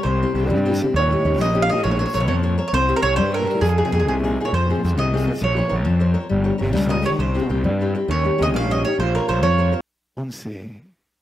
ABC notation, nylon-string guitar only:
X:1
M:6/8
L:1/8
Q:3/8=135
K:Fm
V:1 name="Nylon-string guitar"
C, [C=EG] [CEG] G, [CEG] [CEG] | E, [DEG] [DEG] B, [DEG] [DEG] | B, [Bcd] [Bcd] F, [Bcd] [Bcd] | C [Gc=e] [Gce] G, [Gce] [Gce] |
F, [EFA] [EFA] C, [EFA] [EFA] | F, [CFA] [CFA] C, [CFA] [CFA] | B, [Bcd] [Bcd] F, [Bcd] [Bcd] | G, [GBd] [GBd] G, [GBd] [GBd] |
C, [C=EG] [CEG] G, [CEG] [CEG] | E, [DEG] [DEG] B, [DEG] [DEG] | B, [Bcd] [Bcd] F, [Bcd] [Bcd] |]